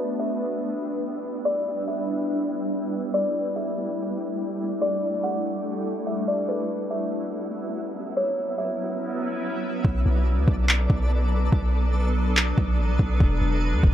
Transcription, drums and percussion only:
9.85 kick
10.48 kick
10.69 clap
10.90 kick
11.52 kick
12.37 clap
12.58 kick
12.99 kick
13.20 kick
13.83 kick

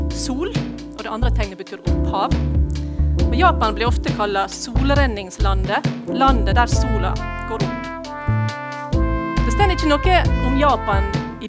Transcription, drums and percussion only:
0.10 closed hi-hat
0.55 snare, closed hi-hat
0.78 closed hi-hat
0.99 closed hi-hat
1.43 closed hi-hat
1.67 closed hi-hat
1.87 kick, closed hi-hat
2.31 snare, closed hi-hat
2.55 kick
2.75 closed hi-hat
3.19 kick, closed hi-hat
3.63 closed hi-hat
3.87 kick
4.07 snare, closed hi-hat
4.52 closed hi-hat
4.76 snare
4.96 kick, closed hi-hat
5.40 closed hi-hat
5.64 snare
5.84 snare, closed hi-hat
6.28 closed hi-hat
6.52 kick
6.72 kick, closed hi-hat
7.16 closed hi-hat
7.60 snare, closed hi-hat
7.84 closed hi-hat
8.04 closed hi-hat
8.49 closed hi-hat
8.72 closed hi-hat
8.93 kick, closed hi-hat
9.37 snare, closed hi-hat
9.60 kick
9.81 closed hi-hat
10.25 kick, closed hi-hat
10.69 closed hi-hat
10.93 kick
11.13 snare, closed hi-hat

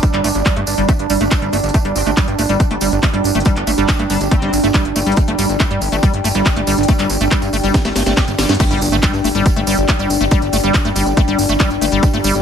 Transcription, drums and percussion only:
0.03 kick, closed hi-hat, tambourine
0.14 clap, closed hi-hat
0.24 open hi-hat, tambourine
0.35 closed hi-hat, tambourine
0.46 kick, clap, closed hi-hat, tambourine
0.56 closed hi-hat
0.67 open hi-hat, tambourine
0.77 closed hi-hat, tambourine
0.89 kick, closed hi-hat, tambourine
0.99 closed hi-hat
1.10 open hi-hat, tambourine
1.21 closed hi-hat, tambourine
1.31 kick, clap, closed hi-hat, tambourine
1.42 closed hi-hat
1.53 open hi-hat, tambourine
1.64 closed hi-hat, tambourine
1.69 closed hi-hat
1.74 kick, closed hi-hat, tambourine
1.85 closed hi-hat
1.96 open hi-hat, tambourine
2.06 closed hi-hat, tambourine
2.17 kick, clap, closed hi-hat, tambourine
2.28 closed hi-hat
2.39 open hi-hat, tambourine
2.49 closed hi-hat, tambourine
2.60 kick, closed hi-hat, tambourine
2.71 closed hi-hat
2.81 open hi-hat, tambourine
2.92 closed hi-hat, tambourine
3.03 kick, clap, closed hi-hat, tambourine
3.14 closed hi-hat
3.24 open hi-hat, tambourine
3.35 closed hi-hat, tambourine
3.40 closed hi-hat
3.45 kick, closed hi-hat, tambourine
3.56 clap, closed hi-hat
3.67 open hi-hat, tambourine
3.78 closed hi-hat, tambourine
3.89 kick, clap, closed hi-hat, tambourine
3.99 closed hi-hat
4.10 open hi-hat, tambourine
4.21 closed hi-hat, tambourine
4.31 kick, closed hi-hat, tambourine
4.42 closed hi-hat
4.53 open hi-hat, tambourine
4.64 closed hi-hat, tambourine
4.74 kick, clap, closed hi-hat, tambourine
4.85 closed hi-hat
4.96 open hi-hat, tambourine
5.06 closed hi-hat, tambourine
5.12 closed hi-hat
5.16 kick, closed hi-hat, tambourine
5.28 closed hi-hat
5.39 open hi-hat, tambourine
5.49 closed hi-hat, tambourine
5.60 kick, clap, closed hi-hat, tambourine
5.71 closed hi-hat
5.81 open hi-hat, tambourine
5.92 closed hi-hat, tambourine
6.03 kick, closed hi-hat, tambourine
6.14 closed hi-hat
6.24 open hi-hat, tambourine
6.35 closed hi-hat, tambourine
6.46 kick, clap, closed hi-hat, tambourine
6.56 closed hi-hat
6.67 open hi-hat, tambourine
6.78 closed hi-hat, tambourine
6.83 closed hi-hat
6.88 kick, closed hi-hat, tambourine
6.99 clap, closed hi-hat, tambourine
7.09 open hi-hat, tambourine
7.21 closed hi-hat, tambourine
7.31 kick, clap, closed hi-hat, tambourine
7.42 closed hi-hat, tambourine
7.53 open hi-hat, tambourine
7.64 closed hi-hat, tambourine
7.74 kick, snare, closed hi-hat, tambourine
7.85 snare, closed hi-hat
7.96 snare, open hi-hat, tambourine
8.06 snare, closed hi-hat, tambourine
8.17 kick, snare, clap, closed hi-hat, tambourine
8.28 closed hi-hat, tambourine
8.39 snare, open hi-hat, tambourine
8.48 snare, closed hi-hat, tambourine
8.55 closed hi-hat
8.60 kick, closed hi-hat, tambourine, crash
8.71 closed hi-hat, tambourine
8.81 open hi-hat, tambourine
8.92 closed hi-hat, tambourine
9.02 kick, clap, closed hi-hat, tambourine
9.14 closed hi-hat, tambourine
9.24 open hi-hat, tambourine
9.35 closed hi-hat, tambourine
9.46 kick, closed hi-hat, tambourine
9.56 closed hi-hat, tambourine
9.67 open hi-hat, tambourine
9.78 closed hi-hat, tambourine
9.89 kick, clap, closed hi-hat, tambourine
9.99 closed hi-hat, tambourine
10.10 open hi-hat, tambourine
10.20 closed hi-hat, tambourine
10.31 kick, closed hi-hat, tambourine
10.42 closed hi-hat, tambourine
10.53 open hi-hat, tambourine
10.64 closed hi-hat, tambourine
10.74 kick, clap, closed hi-hat, tambourine
10.85 closed hi-hat, tambourine
10.96 open hi-hat, tambourine
11.06 closed hi-hat, tambourine
11.17 kick, closed hi-hat, tambourine
11.28 closed hi-hat, tambourine
11.39 open hi-hat, tambourine
11.49 closed hi-hat, tambourine
11.60 kick, clap, closed hi-hat, tambourine
11.70 closed hi-hat, tambourine
11.81 open hi-hat, tambourine
11.91 closed hi-hat, tambourine
12.03 kick, closed hi-hat, tambourine
12.14 closed hi-hat, tambourine
12.24 open hi-hat, tambourine
12.35 closed hi-hat, tambourine

